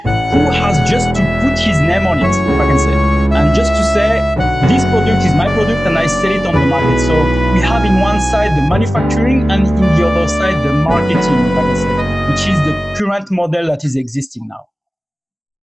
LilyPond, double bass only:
\new Staff \with { instrumentName = "Double bass" } { \clef bass \time 4/4 \key a \major \tempo 4 = 111 a,,8 e,,2.~ e,,8 | fis,,8 cis,2.~ cis,8 | b,,8 fis,,2.~ fis,,8 | e,8 b,,2.~ b,,8 |
g,,8 d,2.~ d,8 | fis,,8 fis,,2.~ fis,,8 | }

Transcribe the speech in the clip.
who has just to put his name on it, if I can say, and just to say this product is my product and I sell it on the market. So we have in one side the manufacturing and in the other side the marketing, if I can say, which is the current model that is existing now.